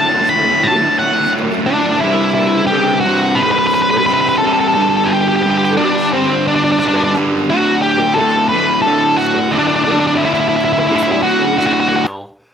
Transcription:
Already playing: A5
0.06 D2 A2
0.14 D2 A2
0.21 D2 A2
0.28 D2 A2 B5
0.36 D2 A2
0.45 D2 A2
0.51 D2 A2
0.60 D2 A2 A5
0.67 D2 A2
0.74 D2 A2
0.82 D2 A2
0.90 D2 A2
0.98 D2 A2 F#5
1.05 D2 A2
1.12 D2 A2
1.20 D2 A2
1.28 D2 A2
1.36 D2 A2
1.44 D2 A2
1.51 D2 A2
1.58 D2 A2
1.66 D2 A2 D4
1.73 D2 A2
1.81 D2 A2
1.89 D2 A2
1.97 D2 A2 E4
2.03 C2 G2 C3
2.35 E4
2.67 G4
2.71 C2 G2 C3
3.01 F#4
3.06 C2 G2 C3
3.35 B4
3.41 C2 G2 C3 B4
3.51 B4
3.59 B4
3.67 B4
3.74 B4
3.82 B4
3.91 B4
3.97 B4
4.06 C2 G2 C3 B4
4.14 B4
4.21 B4
4.29 B4
4.36 A4 B4
4.43 C2 G2 C3
4.47 A4
4.53 A4
4.60 A4
4.68 A4
4.75 G2 D3 G3 A4
4.82 A4
4.89 A4
4.97 A4
5.04 G4 A4
5.13 G4
5.21 G4
5.28 G4
5.36 G4
5.43 G2 D3 G3 G4
5.51 G4
5.58 G4
5.65 G4
5.77 G2 D3 G3 D4
6.13 G2 D3 G3 C4
6.47 D4
6.55 D4
6.64 D4
6.72 D4
6.79 G2 D4
6.83 D3 G3
6.88 D4
6.96 D4
7.04 D4
7.16 G2 D3 G3
7.50 D2 A2 D3 F#4
7.82 G4
8.14 D2 A4
8.19 A2 D3
8.49 B4
8.53 D2 A2 D3
8.82 A4
8.87 D2 A2 D3
9.16 F#4
9.51 D4
9.56 D2 A2 D3 D4
9.67 D4
9.76 D4
9.84 D4
9.89 D2 A2 D3 D4
10.00 D4
10.07 D4
10.15 D4 E4
10.23 D2 A2 D3 E4
10.34 E4
10.40 E4
10.49 E4
10.56 E4
10.65 E4
10.73 E4
10.80 E4
10.87 D2 A2 E4
10.91 D3
10.95 E4
11.03 E4
11.12 E4
11.23 D2 A2 D3 F#4
11.58 D2 A2 D3 F#4
11.66 F#4
11.73 F#4
11.80 F#4
11.89 F#4
11.96 F#4

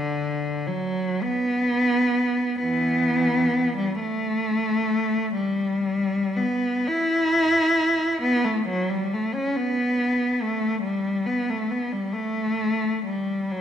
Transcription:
Already playing: D3
0.67 F#3
1.22 B3
2.60 E3 B3
3.78 G3
4.00 A3
5.36 G3
6.36 B3
6.87 E4
8.22 B3
8.45 A3
8.68 F#3
8.89 G3
9.13 A3
9.34 C#4
9.56 B3
10.42 A3
10.82 G3
11.26 B3
11.50 A3
11.71 B3
11.92 G3
12.13 A3
13.06 G3
13.51 F#3

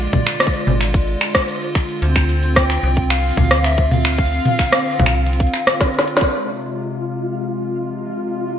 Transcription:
Already playing: D3 G#3 F4 D5
0.00 closed hi-hat
0.13 kick, mid tom
0.27 finger snap, closed hi-hat
0.40 cross-stick, closed hi-hat
0.47 kick
0.54 closed hi-hat
0.67 G#1, closed hi-hat, mid tom
0.81 finger snap, closed hi-hat
0.94 kick, closed hi-hat
1.08 closed hi-hat
1.21 finger snap, closed hi-hat
1.35 kick, cross-stick, closed hi-hat, cabasa
1.48 cabasa
1.62 closed hi-hat
1.75 finger snap, kick, closed hi-hat
1.89 closed hi-hat
2.02 D2 C4 C5, closed hi-hat
2.16 finger snap, kick, closed hi-hat
2.29 closed hi-hat
2.43 closed hi-hat, cabasa
2.56 G5, kick, cross-stick, closed hi-hat
2.70 finger snap, closed hi-hat
2.83 C2, closed hi-hat
2.97 kick, closed hi-hat
3.10 F5, finger snap, closed hi-hat
3.24 closed hi-hat
3.37 D2, kick, closed hi-hat, mid tom
3.51 cross-stick, closed hi-hat
3.64 E5, finger snap, closed hi-hat
3.78 kick, closed hi-hat
3.91 F5, closed hi-hat, mid tom
4.05 finger snap
4.18 kick, closed hi-hat
4.32 closed hi-hat
4.45 closed hi-hat, mid tom
4.59 finger snap, kick, closed hi-hat, cabasa
4.72 cross-stick, closed hi-hat
4.86 closed hi-hat
5.00 C2, kick, closed hi-hat, mid tom
5.06 finger snap
5.13 closed hi-hat
5.26 closed hi-hat
5.33 closed hi-hat
5.40 kick, closed hi-hat
5.47 closed hi-hat
5.54 finger snap, closed hi-hat
5.67 cross-stick, cabasa
5.81 kick, snare, closed hi-hat, cabasa
5.94 closed hi-hat
5.99 snare
6.08 closed hi-hat
6.17 snare
6.21 kick, closed hi-hat
6.30 closed hi-hat
6.35 C3 G#3 F4 F5
6.39 closed hi-hat

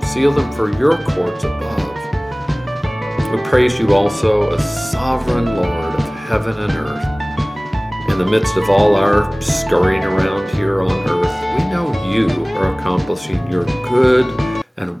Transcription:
0.02 D2 D3 A4 D5, kick, snare
0.20 snare
0.29 snare
0.38 D3 A3 D4 F#4, kick, snare, hi-hat pedal
0.55 snare
0.64 snare
0.73 A1 A2, kick, snare
0.90 G5, snare
1.00 snare
1.08 D3 A3 D4 F#4 E5, kick, snare, hi-hat pedal
1.26 C#5, snare
1.34 snare
1.43 D2 D3 D5, kick, snare
1.61 C#5, snare
1.70 snare
1.77 D3 A3 D4 F#4 B4, kick, snare, hi-hat pedal
1.95 A#4, snare
2.04 snare
2.13 C#2 C#3 A4, kick, snare
2.31 B4, snare
2.40 snare
2.48 B1 B2 C5, kick, snare, hi-hat pedal
2.67 D5, snare
2.75 snare
2.84 A1 A2 A4 C#5 D5, kick, snare
3.01 B4, snare
3.06 C#5, snare
3.18 E3 A3 C#4 E4 A4, kick, snare, hi-hat pedal
3.37 G4, snare
3.45 snare
3.53 E1 E2 A4, kick, snare
3.71 G4, snare
3.80 snare
3.88 E3 A3 C#4 E4 B4, kick, snare, hi-hat pedal
4.06 C#4 E4 D5, snare
4.15 snare
4.23 A1 A2 C#5, kick, snare
4.41 D5, snare
4.50 snare
4.58 E3 A3 C#4 E4 E5, kick, snare, hi-hat pedal
4.76 F5, snare
4.84 snare
4.93 E1 E2 E5, kick, snare
5.10 A4, snare
5.19 snare
5.27 E3 A3 C#4 E4 C#5, kick, snare, hi-hat pedal
5.45 E5, snare
5.54 snare
5.63 D2 D3 A4 D5 F#5, kick, snare
5.81 snare
5.90 snare
5.98 D3 A3 D4 F#4, kick, snare, hi-hat pedal
6.16 snare
6.25 snare
6.33 A1 A2, kick, snare
6.51 snare
6.60 snare
6.68 D3 A3 D4 F#4 G5, kick, snare, hi-hat pedal
6.86 F5, snare
6.95 snare
7.03 D2 D3 F#5, kick, snare
7.20 A5, snare
7.30 snare
7.37 D3 A3 D4 F#4 C#6, kick, snare, hi-hat pedal
7.55 D4 F#4 B5, snare
7.65 snare
7.73 A1 A2 A5, kick, snare
7.91 B5, snare
8.00 snare
8.08 D3 A3 D4 F#4 D6, kick, snare, hi-hat pedal
8.25 D4 F#4 C6, snare
8.34 snare
8.42 A1 A2 A4 C#5 C#6, kick, snare
8.60 B5, snare
8.69 snare
8.78 E3 A3 C#4 E4 A5, kick, snare, hi-hat pedal
8.95 G5, snare
9.04 snare
9.13 E1 E2 A5, kick, snare
9.31 C#5, snare
9.40 snare
9.47 E3 A3 C#4 E4 E5, kick, snare, hi-hat pedal
9.66 A5, snare
9.75 snare
9.82 D2 D3 A4 C#5 F#5, kick, snare
10.01 D5 E5, snare
10.10 snare
10.18 D3 A3 D4 F#4 C#5, kick, snare, hi-hat pedal
10.36 B4, snare
10.45 snare
10.53 A1 A2 A4, kick, snare
10.87 D3 A3 D4 F#4 B4, kick, snare, hi-hat pedal
11.05 D4 F#4 A4, snare
11.22 D2 D3 A4 F#5, kick, snare, crash
11.41 A4, snare
11.50 snare
11.58 D3 A3 D4 F#4, kick, snare, hi-hat pedal
11.76 snare
11.85 snare
11.93 A1 A2 C#5, kick, snare
12.11 snare
12.19 snare
12.28 D3 A3 D4 F#4 D5, kick, snare, hi-hat pedal
12.45 A4, snare
12.54 snare
12.63 D2 D3, kick, snare
12.81 snare
12.89 snare
12.97 D3 A3 D4 F#4, kick, snare, hi-hat pedal
13.16 snare
13.25 snare
13.33 A1 C#3, kick, snare
13.51 snare
13.60 snare
13.67 B2 B4, kick, snare, hi-hat pedal
13.85 A4, snare
13.94 snare
14.03 A1 A2, kick, snare
14.21 C#5, snare
14.30 snare
14.38 E3 A3 C#4 E4 A4 D5, kick, snare, hi-hat pedal
14.55 C#5, snare
14.60 C#5

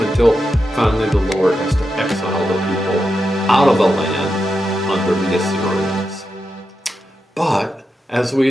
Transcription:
Already playing: D4 A4 C5 E5 A5
0.14 kick
0.25 D4 A4 C5 E5 A5
0.53 D4 A4 C5 E5 G5, kick
0.84 D4 A4 C5 E5 G5, kick
1.12 D4 A4 C5 E5 A5, kick
1.32 finger snap
1.43 D4 A4 C5 E5 B5
1.52 D4 A4 C5 E5 A5
1.71 kick
1.82 D4 A4 C5 E5 A5
2.10 G3 G4 B4 E5 A5, snare, clap

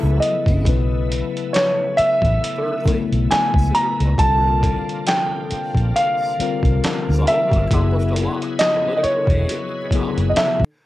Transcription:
Already playing: C#3 F#3 A3 B3 E4 G#4 A4 E5
0.03 C#2
0.20 D#5, closed hi-hat
0.46 F#1, kick, closed hi-hat
0.65 B1 C#3 F#3 B3 E4, kick, closed hi-hat
0.69 B4
1.12 closed hi-hat
1.37 closed hi-hat
1.53 C#5, snare, clap, closed hi-hat
1.97 E5, muted fingered electric bass stroke, closed hi-hat
2.22 A1, kick, closed hi-hat
2.44 closed hi-hat
2.85 C#3 F#3 B3 E4, muted fingered electric bass stroke, kick, closed hi-hat
2.90 A3
3.12 B1, closed hi-hat
3.31 G#5, snare, clap, closed hi-hat
3.54 C#2, kick
3.75 A#5, closed hi-hat
4.00 C#2, closed hi-hat
4.18 C2 C3 D3 G3 A#3 C4 D4 F4 A5, kick, closed hi-hat
4.22 A4
4.63 kick, closed hi-hat
4.89 closed hi-hat
5.07 G5, snare, clap, closed hi-hat
5.51 muted fingered electric bass stroke, closed hi-hat
5.75 A#1, kick, closed hi-hat
5.96 F5, closed hi-hat
6.38 D3 G3 C4 F4, muted fingered electric bass stroke, closed hi-hat
6.42 A#4
6.63 C2, kick, closed hi-hat
6.84 snare, clap, closed hi-hat
7.09 D2
7.27 E5, closed hi-hat
7.51 G1, kick, closed hi-hat
7.71 F#1 C#3 F#3 A#3 E4 G#4 B4, kick, closed hi-hat
7.75 G#4
7.79 B3
8.16 closed hi-hat
8.42 closed hi-hat
8.59 D#5, snare, clap, closed hi-hat
8.97 D#5
9.03 C#5, muted fingered electric bass stroke, closed hi-hat
9.27 E1, kick, closed hi-hat
9.49 closed hi-hat
9.91 C#3 F#3 B3 E4, muted fingered electric bass stroke, kick, closed hi-hat
9.95 G#4
10.18 F#1, closed hi-hat
10.29 D#5
10.36 E5, snare, clap, closed hi-hat
10.60 G#1, kick

